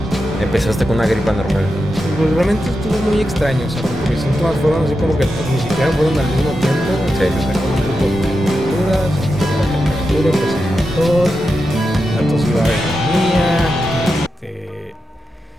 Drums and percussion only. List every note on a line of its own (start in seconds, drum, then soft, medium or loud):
0.11 snare medium
0.11 open hi-hat soft
0.57 kick medium
0.57 open hi-hat soft
0.81 kick medium
1.03 snare loud
1.03 open hi-hat soft
1.27 kick medium
1.50 kick medium
1.50 open hi-hat soft
1.96 snare medium
1.96 open hi-hat soft
2.42 kick medium
2.42 open hi-hat soft
2.66 kick medium
2.90 snare loud
2.90 open hi-hat soft
3.13 kick medium
3.36 kick loud
3.36 open hi-hat soft
3.73 snare soft
3.83 snare loud
3.83 open hi-hat soft
4.06 kick medium
4.31 snare soft
4.53 high tom medium
4.64 high tom medium
4.75 mid tom medium
4.99 floor tom medium
5.10 floor tom medium
5.22 kick loud
5.22 crash loud
5.45 open hi-hat medium
5.58 snare soft
5.69 snare loud
5.69 open hi-hat medium
5.92 kick medium
5.92 open hi-hat medium
6.15 kick medium
6.15 open hi-hat medium
6.38 kick medium
6.38 open hi-hat medium
6.62 snare loud
6.62 open hi-hat medium
6.85 open hi-hat medium
7.08 kick loud
7.08 open hi-hat medium
7.31 open hi-hat medium
7.54 snare loud
7.54 open hi-hat medium
7.76 kick medium
7.76 open hi-hat medium
7.99 kick medium
7.99 open hi-hat medium
8.22 kick medium
8.22 open hi-hat medium
8.46 snare loud
8.46 open hi-hat medium
8.71 open hi-hat medium
8.93 kick loud
8.93 open hi-hat medium
9.17 open hi-hat medium
9.31 snare soft
9.40 snare loud
9.40 open hi-hat medium
9.63 kick medium
9.63 open hi-hat medium
9.86 kick medium
9.86 open hi-hat medium
10.09 kick medium
10.09 open hi-hat medium
10.33 snare loud
10.33 open hi-hat medium
10.55 open hi-hat medium
10.78 kick loud
10.78 open hi-hat medium
11.01 open hi-hat medium
11.25 snare loud
11.25 open hi-hat medium
11.48 kick loud
11.48 open hi-hat medium
11.70 open hi-hat medium
11.94 kick medium
11.94 open hi-hat medium
12.19 high tom medium
12.43 snare medium
12.55 snare medium
12.65 kick loud
12.65 crash loud
12.65 crash medium
12.90 crash medium
13.14 snare loud
13.14 crash medium
13.35 kick medium
13.35 crash medium
13.59 kick loud
13.59 crash medium
13.82 crash medium
14.06 snare loud
14.06 crash medium